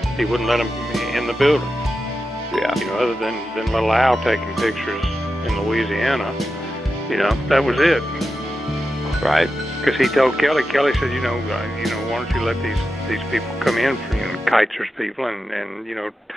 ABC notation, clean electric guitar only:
X:1
M:4/4
L:1/16
Q:1/4=66
K:Bphr
V:1 name="Clean electric guitar"
A, D A, D A, F D A, A, D A, D A, F D A, | E, D B, D B, G D B, E, D B, D B, G D B, | F, C A, C A, F C A, F, C A, C A, F C A, | E, ^C ^A, C A, F C A, E, C A, C A, F C A, |]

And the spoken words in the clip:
He wouldn't let them in the buildings. Yeah. You know, other than than little Al taking pictures in Louisiana. You know, that was it. Right. Because he told Kelly. Kelly said, you know, uh, you know, why don't you let these these people come in for you know Kietzer's people and and you know,